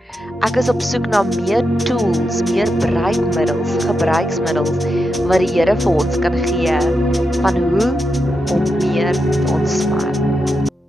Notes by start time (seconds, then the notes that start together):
0.13 F#2 C#3 A#3 F4, cabasa
0.47 cabasa
0.65 cabasa
0.80 cabasa
1.13 cabasa
1.32 cabasa
1.47 cabasa
1.80 cabasa
1.99 cabasa
2.14 cabasa
2.47 cabasa
2.66 cabasa
2.80 cabasa
3.13 cabasa
3.33 cabasa
3.47 cabasa
3.80 cabasa
3.99 cabasa
4.14 cabasa
4.47 cabasa
4.66 cabasa
4.81 cabasa
5.14 cabasa
5.33 cabasa
5.47 C#2 B3 F4, cabasa
5.80 cabasa
6.00 cabasa
6.14 cabasa
6.47 cabasa
6.66 cabasa
6.81 cabasa
7.14 cabasa
7.33 cabasa
7.48 cabasa
7.80 cabasa
8.00 cabasa
8.14 E2 G#3 F#4, cabasa
8.47 cabasa
8.66 cabasa
8.81 cabasa
9.14 cabasa
9.33 cabasa
9.47 cabasa
9.81 cabasa
10.00 cabasa
10.14 cabasa
10.48 cabasa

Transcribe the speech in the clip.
Ek is op soek na meer tools, meer bruikmiddels, gebruiksmiddels wat die Here vir ons kan gee van hoe om meer te ontspan.